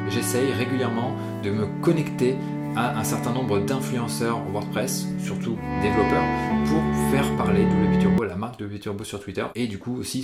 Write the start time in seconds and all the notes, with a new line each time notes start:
Already playing: A2 F#3 D4 F#4
0.53 A2 G3 C#4
1.02 B3 E4
1.54 D3 F#3 A3 D4
2.57 B3
3.58 A3
4.55 F#3
5.59 D2 B3 D4
6.05 E4 A4
6.50 D2 A3 F#4
6.95 A4
7.39 D2 F#3 A4
7.84 A4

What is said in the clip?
J'essaye régulièrement de me connecter un certain nombre d'influenceurs WordPress, surtout développeurs, pour faire parler WP Turbo, la marque WP Turbo sur Twitter, et du coup aussi